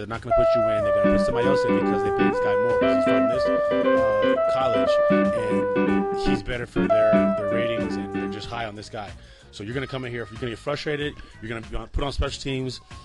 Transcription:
0.31 E5
0.82 D5
1.04 G3 D4 F#4
1.18 muted clean electric guitar stroke
1.30 B4, muted clean electric guitar stroke
1.43 G3 D4 F#4
1.55 muted clean electric guitar stroke
1.68 G3 D4 F#4
1.80 G3 D4 F#4 G4
1.94 muted clean electric guitar stroke
2.05 muted clean electric guitar stroke
2.19 G3 D4 F#4
2.31 B4, muted clean electric guitar stroke
2.45 muted clean electric guitar stroke
2.70 muted clean electric guitar stroke
2.81 C4 G4 B4 E5
2.95 muted clean electric guitar stroke
3.06 C4 G4 B4
3.20 muted clean electric guitar stroke
3.33 D5, muted clean electric guitar stroke
3.45 C4 G4 B4
3.58 muted clean electric guitar stroke
3.71 C4 G4 B4
3.83 C4 G4 B4 C5
3.97 muted clean electric guitar stroke
4.09 muted clean electric guitar stroke
4.22 C4 G4 B4
4.35 E5, muted clean electric guitar stroke
4.48 muted clean electric guitar stroke
4.60 muted clean electric guitar stroke
4.74 C4 G4 B4
4.86 D5, muted clean electric guitar stroke
4.99 muted clean electric guitar stroke
5.10 G3 D4 F#4
5.25 muted clean electric guitar stroke
5.36 B4, muted clean electric guitar stroke
5.50 G3 D4 F#4
5.61 muted clean electric guitar stroke
5.76 G3 D4 F#4
5.86 G3 D4 F#4 G4
6.00 muted clean electric guitar stroke
6.12 muted clean electric guitar stroke
6.26 G3 D4 F#4
6.37 muted clean electric guitar stroke
6.51 muted clean electric guitar stroke
6.63 muted clean electric guitar stroke
6.76 G3 D4 F#4
6.88 E5, muted clean electric guitar stroke
7.02 muted clean electric guitar stroke
7.13 G3 D4 F#4
7.26 muted clean electric guitar stroke
7.37 D5, muted clean electric guitar stroke
7.51 G3 D4 F#4
7.63 muted clean electric guitar stroke
7.77 G3 D4 F#4
7.84 A4
7.89 G3 D4 F#4 G4
8.02 muted clean electric guitar stroke
8.14 G3 D4 F#4
8.27 muted clean electric guitar stroke
8.39 muted clean electric guitar stroke
8.52 G3 D4 F#4
8.65 muted clean electric guitar stroke
8.78 G3 D4 F#4
8.90 muted clean electric guitar stroke
9.03 muted clean electric guitar stroke

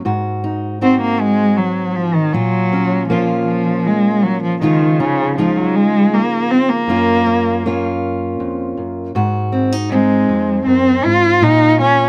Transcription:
0.05 G#2 F#4
0.44 D#4
0.81 C4 D#4 F#4
1.01 A#3
1.20 G#3
1.57 F#3
1.95 F3
2.14 D#3
2.33 A#2 F#3 F4
2.73 C#4
3.08 F3 A#3 C#4 F4
3.46 F3
3.86 G#3
4.23 F#3
4.43 F3
4.61 C#3 D#3 F3 G#3 D#4 F4
4.99 C#3 D#4
5.37 F3 G#3 D#4 F4
5.57 F#3
5.76 G#3
6.14 A#3
6.51 C4
6.70 A#3
6.88 F#2 A#3 C#4 F4
7.26 C#4
7.66 A#3 C#4 F4
8.40 F2
8.77 F#2
9.15 G#2 F#4
9.52 C4
9.72 D#4
9.90 G#3 C4 D#4
10.29 F2
10.66 F#2 C4
11.05 G#2 F4
11.41 A#2 D#4 F4
11.80 C#4

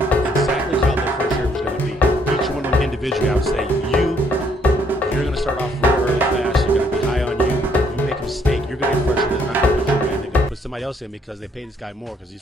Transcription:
0.00 bombo rim, djembe slap, djembe tone
0.11 bombo rim, bombo low, cowbell, low conga, djembe bass
0.25 djembe slap, djembe tone
0.35 cowbell, djembe slap, high conga
0.48 bombo rim, djembe slap
0.59 djembe slap, high conga, djembe tone
0.73 djembe tone
0.83 bombo rim, bombo low, cowbell, djembe slap, high conga, low conga, djembe bass
0.96 djembe slap, djembe tone
1.07 djembe slap
1.20 bombo rim, cowbell, djembe slap
1.31 djembe slap, djembe tone, high conga
1.44 bombo low, djembe bass, low conga
1.55 cowbell, djembe slap
1.67 bombo rim, djembe tone
1.78 djembe slap, high conga
1.92 bombo rim, djembe slap
2.02 bombo rim, bombo low, cowbell, djembe tone, low conga, djembe bass
2.16 djembe tone
2.26 cowbell, djembe slap, high conga
2.39 bombo rim, djembe tone
2.51 djembe tone, high conga
2.64 djembe slap
2.73 bombo rim, bombo low, cowbell, djembe slap, high conga, djembe bass, low conga
2.87 djembe tone
2.97 djembe slap
3.12 bombo rim, cowbell
3.21 djembe slap, djembe tone, high conga, djembe bass
3.35 bombo low, djembe tone, djembe bass, low conga
3.45 cowbell, djembe slap, djembe tone
3.59 bombo rim, djembe tone
3.69 djembe slap, high conga, djembe bass
3.82 bombo rim, djembe slap, djembe tone
3.93 bombo rim, bombo low, cowbell, djembe tone, djembe bass, low conga
4.06 djembe slap, djembe tone
4.17 bombo rim, djembe slap, high conga, djembe bass
4.31 bombo rim, djembe tone
4.41 djembe slap, djembe tone
4.64 bombo rim, bombo low, cowbell, djembe slap, high conga, djembe bass
4.79 bombo rim, djembe tone
4.88 bombo rim, djembe slap, high conga, djembe tone
5.01 bombo rim, cowbell, djembe slap, high conga
5.12 djembe slap, djembe tone, high conga
5.25 bombo low, djembe slap, djembe bass, low conga
5.36 bombo rim, cowbell
5.49 bombo rim, djembe slap, djembe tone, low conga
5.59 djembe slap, high conga
5.73 high conga
5.83 bombo rim, bombo low, cowbell, djembe slap, djembe bass, low conga
5.97 djembe tone, djembe bass
6.07 cowbell, djembe slap, high conga, djembe tone
6.21 bombo rim, djembe slap
6.31 djembe tone, high conga, djembe bass
6.45 djembe tone
6.54 bombo rim, bombo low, cowbell, djembe slap, high conga, djembe bass, low conga
6.68 djembe tone, djembe bass
6.79 djembe slap, djembe tone
6.92 cowbell, djembe tone
7.03 djembe slap, high conga, djembe tone
7.16 bombo low, low conga, djembe bass
7.27 cowbell, djembe slap
7.39 bombo rim, djembe tone, djembe bass
7.50 djembe slap, high conga, djembe tone
7.63 bombo rim, djembe slap, djembe tone
7.74 bombo rim, bombo low, cowbell, djembe tone, low conga, djembe bass
7.88 djembe tone
7.98 cowbell, djembe slap, high conga
8.12 bombo rim
8.21 high conga, djembe tone
8.45 bombo low, cowbell, djembe slap, high conga, low conga, djembe bass
8.59 djembe tone
8.69 djembe slap
8.82 bombo rim, cowbell, djembe slap
8.93 djembe slap, high conga, djembe tone
9.06 bombo low, djembe tone, djembe bass, low conga
9.17 cowbell, djembe slap
9.29 djembe tone
9.31 djembe tone
9.39 djembe slap, high conga, djembe tone
9.53 bombo rim, djembe slap
9.55 djembe slap
9.63 bombo rim, bombo low, cowbell, djembe tone, djembe bass, low conga
9.77 djembe tone
9.87 cowbell, djembe slap, high conga
10.01 bombo rim, djembe tone
10.11 djembe tone
10.35 bombo rim, bombo low, cowbell, djembe slap, high conga, low conga, djembe bass

